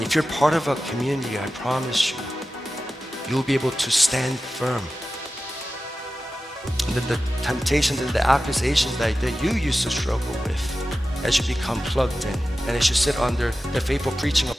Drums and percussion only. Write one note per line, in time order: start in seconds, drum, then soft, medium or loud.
0.06 kick loud
0.06 snare medium
0.06 closed hi-hat soft
0.17 closed hi-hat soft
0.29 snare medium
0.29 open hi-hat loud
0.41 closed hi-hat soft
0.53 kick loud
0.53 snare medium
0.53 closed hi-hat medium
0.65 closed hi-hat soft
0.76 snare medium
0.76 open hi-hat medium
0.88 closed hi-hat soft
1.00 kick loud
1.00 snare medium
1.00 closed hi-hat medium
1.12 closed hi-hat soft
1.24 snare medium
1.24 open hi-hat loud
1.35 closed hi-hat medium
1.47 kick loud
1.47 snare medium
1.47 closed hi-hat medium
1.59 closed hi-hat soft
1.71 snare medium
1.71 open hi-hat medium
1.83 closed hi-hat medium
1.95 kick loud
1.95 snare medium
1.95 closed hi-hat medium
2.07 closed hi-hat soft
2.18 snare medium
2.18 open hi-hat loud
2.30 closed hi-hat medium
2.42 kick loud
2.42 snare medium
2.42 closed hi-hat medium
2.54 closed hi-hat soft
2.66 snare medium
2.66 open hi-hat medium
2.77 closed hi-hat medium
2.89 kick loud
2.89 snare medium
2.89 closed hi-hat medium
3.01 snare medium
3.01 closed hi-hat soft
3.13 snare medium
3.13 open hi-hat loud
3.25 snare medium
3.25 closed hi-hat medium
3.37 kick loud
3.37 snare loud
3.37 closed hi-hat medium
3.48 snare medium
3.48 closed hi-hat soft
3.60 snare medium
3.60 open hi-hat medium
3.72 snare medium
3.72 closed hi-hat medium
3.84 kick loud
3.84 snare loud
3.84 closed hi-hat medium
3.96 snare medium
3.96 closed hi-hat soft
4.07 snare loud
4.07 open hi-hat loud
4.19 snare medium
4.19 closed hi-hat medium
4.31 kick loud
4.31 snare loud
4.31 closed hi-hat medium
4.43 snare medium
4.43 closed hi-hat soft
4.55 snare loud
4.55 open hi-hat medium
4.67 snare medium
4.67 closed hi-hat medium
4.78 kick loud
4.78 snare loud
4.78 closed hi-hat medium
4.90 snare medium
4.90 closed hi-hat soft
5.02 snare loud
5.02 open hi-hat loud
5.14 snare medium
5.14 closed hi-hat medium
5.26 kick loud
5.26 snare loud
5.26 closed hi-hat medium
5.37 snare medium
5.37 closed hi-hat soft
5.49 snare loud
5.49 open hi-hat medium
5.61 snare loud
5.61 closed hi-hat medium
6.20 high tom medium
6.32 high tom medium
6.56 mid tom medium
6.67 kick loud
6.67 closed hi-hat loud
6.67 crash loud
6.79 closed hi-hat soft
6.91 open hi-hat loud
7.03 closed hi-hat soft
7.14 kick loud
7.14 clap loud
7.14 closed hi-hat loud
7.26 closed hi-hat soft
7.38 open hi-hat medium
7.50 closed hi-hat soft
7.62 kick loud
7.62 closed hi-hat loud
7.74 closed hi-hat soft
7.85 open hi-hat loud
7.97 closed hi-hat soft
8.09 kick loud
8.09 clap loud
8.09 closed hi-hat medium
8.21 closed hi-hat soft
8.33 open hi-hat medium
8.44 closed hi-hat soft
8.56 kick loud
8.56 closed hi-hat medium
8.68 closed hi-hat soft
8.80 open hi-hat loud
8.92 closed hi-hat soft
9.03 kick loud
9.03 clap loud
9.03 closed hi-hat medium
9.15 closed hi-hat soft
9.27 open hi-hat loud
9.39 closed hi-hat soft
9.51 kick loud
9.51 closed hi-hat loud
9.63 closed hi-hat soft
9.74 open hi-hat loud
9.86 closed hi-hat soft
9.98 kick loud
9.98 clap loud
9.98 closed hi-hat medium
10.10 closed hi-hat soft
10.22 open hi-hat loud
10.33 closed hi-hat soft
10.45 kick loud
10.45 closed hi-hat medium
10.57 closed hi-hat soft
10.69 open hi-hat loud
10.81 closed hi-hat soft
10.92 kick loud
10.92 clap loud
10.92 closed hi-hat medium
11.04 closed hi-hat soft
11.16 open hi-hat loud
11.28 closed hi-hat soft
11.40 kick loud
11.40 closed hi-hat loud
11.52 closed hi-hat soft
11.63 open hi-hat loud
11.75 closed hi-hat soft
11.87 kick loud
11.87 clap loud
11.87 closed hi-hat medium
11.99 closed hi-hat soft
12.10 open hi-hat loud
12.22 closed hi-hat soft
12.34 kick loud
12.34 closed hi-hat medium
12.46 closed hi-hat soft
12.58 open hi-hat loud
12.70 closed hi-hat soft
12.81 kick loud
12.81 clap loud
12.81 closed hi-hat medium
12.93 closed hi-hat soft
13.05 open hi-hat loud
13.17 closed hi-hat soft
13.29 kick loud
13.29 closed hi-hat medium
13.41 closed hi-hat soft
13.52 open hi-hat loud
13.64 closed hi-hat soft
13.76 kick loud
13.76 clap loud
13.76 closed hi-hat medium
13.88 closed hi-hat soft
13.99 open hi-hat loud
14.11 closed hi-hat soft
14.23 kick loud
14.23 closed hi-hat medium
14.35 closed hi-hat soft
14.47 open hi-hat loud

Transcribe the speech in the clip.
if you're part of a community, I promise you, you'll be able to stand firm. And then the temptations and the accusations that, that you used to struggle with as you become plugged in and as you sit under the faithful preaching of